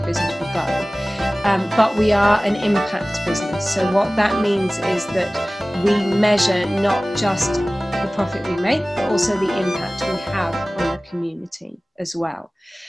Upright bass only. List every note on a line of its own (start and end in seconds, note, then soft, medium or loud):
0.00 0.24 G1 loud
0.41 0.76 C2 medium
0.93 1.15 C2 medium
1.19 1.41 B1 medium
1.45 1.79 A1 medium
1.98 2.32 E1 medium
2.49 2.83 D2 medium
3.01 3.35 A1 medium
3.52 3.87 G1 medium
4.04 4.39 D2 medium
4.55 4.90 A1 medium
5.08 5.42 E2 medium
5.60 5.94 F1 medium
6.11 6.33 B1 medium
6.37 6.59 A1 medium
6.63 6.97 G1 medium
7.14 7.37 A1 medium
7.40 7.62 B1 medium
7.67 8.01 C2 medium
8.19 8.53 G1 medium
8.70 9.05 G1 medium
9.22 9.57 D2 medium
9.75 10.09 C2 medium
10.27 10.61 G1 medium
10.79 10.91 C2 medium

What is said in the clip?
business will go. Um, but we are an impact business. So, what that means is that we measure not just the profit we make, but also the impact we have on the community as well.